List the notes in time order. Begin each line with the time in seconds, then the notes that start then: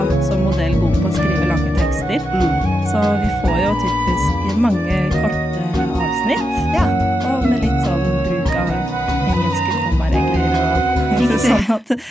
Already playing: A#3 B3 E4 F#4 G#4 A#4 B4 C#5 G#5
0.09 C#2 C#3 E3 B3 B4 C#5 E5 C#6, kick, closed hi-hat
0.31 closed hi-hat
0.52 cross-stick, closed hi-hat
0.72 G#1 E3 A#3 D4, kick, closed hi-hat
0.92 F#2 E3 A#3 D4 A#4 F#5 D6, kick, closed hi-hat
1.14 D2 D5, cross-stick, closed hi-hat
1.35 E3 A#3 D4, closed hi-hat
1.56 kick, closed hi-hat
1.74 B1 B2 D#3 D#4 B4 C#5 D#5 G#5 C#6, kick, cross-stick, closed hi-hat
1.78 G#3 C#4 D#5 G#5
1.98 B1 F#5, closed hi-hat
2.19 closed hi-hat
2.24 F#5
2.40 D#3 G#3 C#4, kick, cross-stick, closed hi-hat
2.61 F#2, kick, closed hi-hat
2.65 G#5
2.82 F#5, closed hi-hat
3.01 D#3 G#3 C#4 D#4 B4 C#5 F#5, cross-stick, closed hi-hat
3.23 B1, kick, closed hi-hat
3.42 A#1 A#2 G#3 B3 D4 A#4 B4 D6, kick, closed hi-hat
3.47 G#5 A#5
3.65 A#1 B5, closed hi-hat
3.86 cross-stick, closed hi-hat
4.06 G#3 B3 D4, kick, closed hi-hat
4.28 F2 F3, kick, closed hi-hat
4.48 cross-stick, closed hi-hat
4.70 G#3 B3 D4 D5, closed hi-hat
4.90 D2, kick, closed hi-hat
5.08 D#2 D#3 A#3 D#4 A#4 C#5 F#5 D#6, kick, cross-stick, closed hi-hat
5.12 C#4 F#4 C#5 D#5 F#5
5.32 D#2, closed hi-hat
5.53 closed hi-hat
5.74 A#3 C#4 F#4 F#5, kick, cross-stick, closed hi-hat
5.95 A#1 A#2 A#5, kick, closed hi-hat
6.16 closed hi-hat
6.36 A#3 C#4 F#4, cross-stick, closed hi-hat
6.41 G#5
6.57 D#2, kick, closed hi-hat
6.75 F#2 E3 A#3 C#4 E4 A#4 C#5 E6, kick, closed hi-hat
6.80 C#4 F#5
6.99 F#2, closed hi-hat
7.20 cross-stick, closed hi-hat
7.41 E3 A#3 C#4 E5, kick, closed hi-hat
7.62 C#2 C#3 F#5, kick, closed hi-hat
7.83 C#5, cross-stick, closed hi-hat
8.04 E3 A#3 C#4, closed hi-hat
8.25 F#2, closed hi-hat
8.43 B1 B2 D#3 B3 C#4 B4 A#5 D#6, kick, cross-stick, closed hi-hat
8.47 C#4 D#5
8.66 B1 F#5, closed hi-hat
8.87 F#5, closed hi-hat
9.08 D#3 C#4, kick, cross-stick, closed hi-hat
9.29 F#2, kick, closed hi-hat
9.33 B5
9.50 A#5, closed hi-hat
9.70 D#3 A#3 C#4, cross-stick, closed hi-hat
9.92 B1, kick, closed hi-hat
10.09 D#2 D#3 C#4 F#4, kick, closed hi-hat
10.13 A#3 C#4 F#4 A#4 C5 D#5 F#5 G#5 D#6
10.33 D#2 F#5, closed hi-hat
10.54 cross-stick, closed hi-hat
10.75 C4 F#4 B4, kick, closed hi-hat
10.94 D2 D3 C4 F#4 B4 F#5 E6, kick, closed hi-hat
10.98 B4 E5
11.16 D5, cross-stick, closed hi-hat
11.37 C4 F#4 B4, closed hi-hat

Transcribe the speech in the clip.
som modell god på å skrive lange tekster, Mm. så vi får jo typisk mange korte avsnitt, Ja. og med litt sånn bruk av engelske kommaregler og sånn at